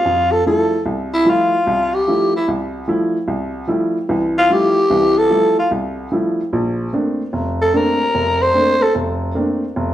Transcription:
Already playing: tenor saxophone F4
0.05 upright piano F2
0.32 tenor saxophone A4
0.46 upright piano F3 G3 A3 E4, tenor saxophone A4
0.86 upright piano C2
1.13 tenor saxophone E4
1.25 upright piano F3 G3 A3 E4
1.30 tenor saxophone F4
1.67 upright piano C2
1.95 tenor saxophone G4
2.08 upright piano F3 G3 A3 E4
2.36 tenor saxophone E4
2.48 upright piano C2
2.88 upright piano F3 G3 A3 E4
3.28 upright piano C2
3.68 upright piano F3 G3 A3 E4
4.09 upright piano C2 E3
4.38 tenor saxophone F4
4.49 upright piano F3 G3 A3 E4, tenor saxophone G4
4.90 upright piano C2 E3
5.18 tenor saxophone A4
5.30 upright piano F3 G3 A3 E4
5.59 tenor saxophone F4
5.71 upright piano C2
6.12 upright piano F3 G3 A3 E4
6.53 upright piano A#1
6.93 upright piano A3 A#3 C4 D4
7.33 upright piano F1
7.62 tenor saxophone A4
7.74 upright piano A3 A#3 C4 D4, tenor saxophone A#4
8.15 upright piano F1
8.42 tenor saxophone C5
8.54 upright piano A3 A#3 C4 D4
8.83 tenor saxophone A4
8.95 upright piano F1
9.35 upright piano A3 A#3 C4 D4
9.76 upright piano F1

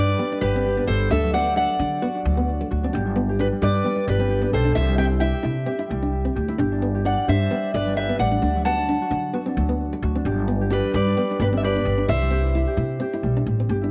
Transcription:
Already playing: upright bass G2, harp G3 E4 G4 C5, steel-string acoustic guitar B4 D5
0.09 harp D4
0.19 harp G3, nylon-string guitar B3
0.32 nylon-string guitar D4
0.41 upright bass G1, harp B3, steel-string acoustic guitar G4 B4
0.54 harp G3, nylon-string guitar C4
0.65 harp G4
0.77 nylon-string guitar B3, harp D4
0.87 upright bass G1, harp G3, steel-string acoustic guitar A4 C5
1.10 upright bass D2, harp D4, nylon-string guitar D4, steel-string acoustic guitar A4 E5
1.23 harp F#3
1.33 nylon-string guitar B3, harp F#4, steel-string acoustic guitar D5 F#5
1.46 harp D4
1.56 nylon-string guitar D4, steel-string acoustic guitar D5 F#5
1.79 upright bass D3, nylon-string guitar D4
2.02 nylon-string guitar B3, harp F#4
2.15 harp D4
2.25 upright bass D2, harp F#3
2.37 nylon-string guitar B3
2.61 nylon-string guitar A3
2.71 upright bass D2, harp F#4
2.83 nylon-string guitar C4, harp D4
2.93 upright bass G1, nylon-string guitar D4, harp G4
3.06 harp D4
3.16 nylon-string guitar B3
3.29 harp G4
3.39 nylon-string guitar D4, harp D4, steel-string acoustic guitar G4 B4
3.52 harp G3
3.62 upright bass G2, nylon-string guitar D4, harp G4, steel-string acoustic guitar B4 D5
3.75 harp D4
3.84 harp G3, nylon-string guitar B3
3.96 nylon-string guitar D4
4.07 upright bass G1, harp D4, steel-string acoustic guitar G4 B4
4.20 harp G3, nylon-string guitar C4
4.30 harp G4
4.42 nylon-string guitar B3, harp D4
4.53 upright bass B1, harp G3, steel-string acoustic guitar A4 C5
4.65 nylon-string guitar D4
4.75 upright bass C2, harp E4, steel-string acoustic guitar C5 E5, muted nylon-string guitar stroke
4.89 harp G3
4.98 nylon-string guitar C4, harp G4, steel-string acoustic guitar E5 G5
5.11 harp E4
5.20 nylon-string guitar E4, steel-string acoustic guitar E5 G5
5.34 harp G4
5.43 upright bass C3, nylon-string guitar E4
5.66 nylon-string guitar C4, harp G4
5.79 nylon-string guitar E4, harp E4
5.90 upright bass C2, harp G3
6.03 nylon-string guitar D4
6.25 nylon-string guitar C4
6.36 upright bass D2, harp G4
6.48 harp E4, muted nylon-string guitar stroke
6.58 upright bass G1, nylon-string guitar D4, harp G4
6.72 harp D4
6.82 nylon-string guitar B3
6.95 harp G4
7.05 harp D4, nylon-string guitar D4, steel-string acoustic guitar D5 F#5
7.17 harp G3
7.27 upright bass G2, nylon-string guitar D4, harp G4, steel-string acoustic guitar C5 E5
7.41 harp D4
7.51 harp G3, nylon-string guitar B3
7.74 upright bass G1, harp D4, steel-string acoustic guitar B4 D5
7.87 harp G3
7.96 harp G4, steel-string acoustic guitar B4 E5
8.09 nylon-string guitar B3, harp D4
8.19 upright bass A1, harp G3, steel-string acoustic guitar D5 F#5
8.32 nylon-string guitar D4
8.42 upright bass D2, nylon-string guitar D4, harp D4
8.55 harp F#3
8.65 nylon-string guitar B3, harp F#4, steel-string acoustic guitar F#5 A5
8.78 harp D4
8.89 nylon-string guitar D4
9.02 harp F#4
9.11 upright bass D3, nylon-string guitar D4
9.34 nylon-string guitar B3, harp F#4
9.46 nylon-string guitar C4, harp D4
9.57 upright bass D2, harp F#3
9.69 nylon-string guitar B3
9.93 muted nylon-string guitar stroke
10.03 upright bass D2, harp F#4
10.15 nylon-string guitar C4, harp D4
10.25 upright bass G1, nylon-string guitar D4, harp G4
10.39 harp D4
10.48 nylon-string guitar B3
10.61 harp G4
10.70 nylon-string guitar D4, harp D4, steel-string acoustic guitar G4 B4
10.84 harp G3
10.93 upright bass G2, nylon-string guitar D4, harp G4, steel-string acoustic guitar B4 D5
11.07 harp D4
11.17 harp G3, nylon-string guitar B3
11.31 nylon-string guitar D4
11.40 upright bass G1, harp D4, steel-string acoustic guitar G4 B4
11.52 harp G3, nylon-string guitar C4
11.57 steel-string acoustic guitar E5
11.63 harp G4, steel-string acoustic guitar B4 D5
11.75 nylon-string guitar B3, harp D4
11.85 upright bass G1, harp G3
11.98 nylon-string guitar D4
12.08 upright bass C2, nylon-string guitar E4, harp E4, steel-string acoustic guitar C5 E5
12.21 harp G3
12.31 nylon-string guitar C4, harp G4
12.44 harp E4
12.55 nylon-string guitar E4
12.67 harp G4
12.77 upright bass C3, nylon-string guitar E4
13.00 nylon-string guitar C4, harp G4
13.13 nylon-string guitar E4
13.23 upright bass B1, harp G3
13.37 nylon-string guitar D4
13.46 upright bass A1
13.60 nylon-string guitar C4
13.69 upright bass G1, harp G4
13.82 nylon-string guitar D4, harp E4

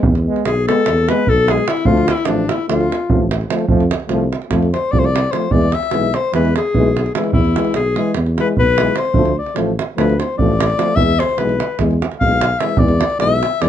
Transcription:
0.03 tuba E2, davul low
0.15 davul high
0.26 trombone G#3, euphonium B3
0.36 davul high
0.45 tuba B1, alto saxophone G#4, davul high
0.67 trombone G#3, euphonium B3, alto saxophone A4, davul high
0.86 tuba E2, davul high
0.98 davul high
1.08 trombone G#3, euphonium B3, alto saxophone B4, davul high
1.27 tuba B1, alto saxophone A4, davul low
1.48 trombone G#3, euphonium B3, alto saxophone G#4, davul high
1.58 davul high
1.68 alto saxophone E4, davul high
1.77 davul high
1.85 tuba D2, trombone F3, euphonium A3, alto saxophone F4, davul low
1.97 davul high
2.08 alto saxophone E4, davul high
2.17 davul high
2.25 tuba A1, trombone F3, euphonium A3, alto saxophone D4, davul high
2.49 alto saxophone E4, davul high
2.68 tuba D2, trombone F3, euphonium A3, alto saxophone F4, davul high
2.81 davul high
2.92 davul high
3.10 tuba A1, trombone F3, euphonium A3, davul low
3.31 davul high
3.41 davul high
3.49 trombone F3, euphonium A3, davul high
3.59 davul high
3.68 tuba F2, trombone F3, euphonium A3, davul low
3.80 davul high
3.91 davul high
4.00 davul high
4.08 tuba C2, trombone F3, euphonium A3, davul high
4.33 davul high
4.42 davul high
4.51 tuba F2, trombone F3, euphonium A3, davul high, davul low
4.62 davul high
4.74 alto saxophone C5, davul high
4.92 tuba C2, trombone F3, euphonium A3, alto saxophone D5, davul low
4.99 alto saxophone C5
5.04 alto saxophone D5, davul high
5.16 davul high
5.24 davul high
5.31 trombone F3, euphonium A3, alto saxophone C5, davul high
5.42 davul high
5.50 tuba E2, trombone E3, euphonium G#3, alto saxophone D5, davul low
5.61 davul high
5.72 alto saxophone E5, davul high
5.83 davul high
5.91 tuba B1, trombone E3, euphonium G#3, davul high
6.14 alto saxophone C5, davul high
6.33 tuba E2, trombone E3, euphonium G#3, alto saxophone B4, davul high
6.45 davul high
6.56 alto saxophone G#4, davul high
6.74 tuba B1, trombone E3, euphonium G#3, davul low
6.97 davul high
7.06 davul high
7.15 trombone E3, euphonium G#3, alto saxophone E4, davul high
7.24 davul high
7.32 tuba E2, alto saxophone E4, davul low
7.45 davul high
7.55 trombone E3, euphonium G#3, davul high
7.65 davul high
7.74 tuba B1, alto saxophone G#4, davul high
7.96 trombone E3, euphonium G#3, davul high
8.14 tuba E2, davul high
8.26 davul high
8.38 trombone E3, euphonium G#3, alto saxophone B4, davul high
8.57 tuba B1, alto saxophone B4, davul low
8.78 trombone E3, euphonium G#3, davul high
8.87 davul high
8.96 alto saxophone C5, davul high
9.05 davul high
9.13 tuba D2, trombone F3, euphonium A3, davul low
9.25 davul high
9.39 alto saxophone D5
9.46 davul high
9.55 tuba A1, trombone F3, euphonium A3, davul high
9.79 davul high
9.97 tuba D2, trombone F3, euphonium A3, alto saxophone B4, davul high
10.09 davul high
10.19 alto saxophone C5, davul high
10.38 tuba A1, trombone F3, euphonium A3, alto saxophone D5, davul low
10.60 davul high
10.70 davul high
10.78 trombone F3, euphonium A3, davul high
10.88 davul high
10.95 tuba E2, trombone E3, euphonium G#3, alto saxophone E5, davul low
11.20 alto saxophone C5, davul high
11.29 davul high
11.38 tuba B1, trombone E3, euphonium G#3, alto saxophone B4, davul high
11.49 davul high
11.60 davul high
11.79 tuba E2, trombone E3, euphonium G#3, davul high, davul low
11.91 davul high
12.02 davul high
12.12 davul high
12.20 tuba B1, trombone E3, euphonium G#3, alto saxophone F5, davul low
12.31 davul high
12.41 davul high
12.59 trombone E3, euphonium G#3, alto saxophone E5, davul high
12.69 davul high
12.77 tuba E2, trombone E3, euphonium G#3, alto saxophone D5, davul low
12.88 davul high
13.01 davul high
13.10 davul high
13.18 tuba B1, trombone E3, euphonium G#3, alto saxophone E5, davul high
13.43 davul high
13.61 tuba E2, trombone E3, euphonium G#3, alto saxophone D5, davul high

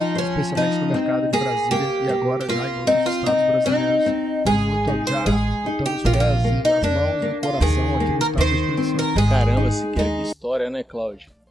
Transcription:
Already playing: nylon-string guitar F3, twelve-string acoustic guitar D#4
0.15 twelve-string acoustic guitar C#4, nylon-string guitar C5
0.55 nylon-string guitar F3, twelve-string acoustic guitar D#4
0.94 nylon-string guitar C4
1.33 nylon-string guitar A#3, twelve-string acoustic guitar G#4
1.71 nylon-string guitar A#3, twelve-string acoustic guitar G4
2.09 nylon-string guitar A#3
2.41 twelve-string acoustic guitar G4
2.48 nylon-string guitar A#3, twelve-string acoustic guitar F4
2.87 nylon-string guitar C4, twelve-string acoustic guitar D#4
3.06 twelve-string acoustic guitar F4
3.26 nylon-string guitar C4, twelve-string acoustic guitar D#4
3.66 nylon-string guitar C4, twelve-string acoustic guitar D#4
4.06 nylon-string guitar C4
4.45 upright bass G#1, nylon-string guitar G#3, twelve-string acoustic guitar G#4
4.87 nylon-string guitar D#4
5.07 twelve-string acoustic guitar C5
5.26 upright bass A1, nylon-string guitar G#3, twelve-string acoustic guitar G#4
5.66 nylon-string guitar D#4
5.86 twelve-string acoustic guitar G4
6.04 upright bass A#1, nylon-string guitar A#3, twelve-string acoustic guitar F4
6.13 twelve-string acoustic guitar G4
6.20 twelve-string acoustic guitar F4
6.44 nylon-string guitar A#3
6.65 twelve-string acoustic guitar D#4
6.82 upright bass F2, nylon-string guitar A#3, twelve-string acoustic guitar D4
7.22 nylon-string guitar A#3
7.43 twelve-string acoustic guitar F4
7.60 upright bass D#2, nylon-string guitar D#3, twelve-string acoustic guitar G#4
8.00 nylon-string guitar A#3
8.21 twelve-string acoustic guitar A#4
8.37 upright bass D#2, nylon-string guitar D#3, twelve-string acoustic guitar C5
8.77 nylon-string guitar C4
8.99 twelve-string acoustic guitar A#4
9.16 upright bass G#1, nylon-string guitar G#3, twelve-string acoustic guitar G#4
9.57 nylon-string guitar D#4
9.96 upright bass D#2, nylon-string guitar G#3, twelve-string acoustic guitar D#4

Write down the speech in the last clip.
especialmente no mercado de Brasília e agora já em outros estados brasileiros e muito já botando os pés, as mãos e o coração aqui no estado do Espírito Santo. Caramba, Siqueira, que história, né, Cláudio?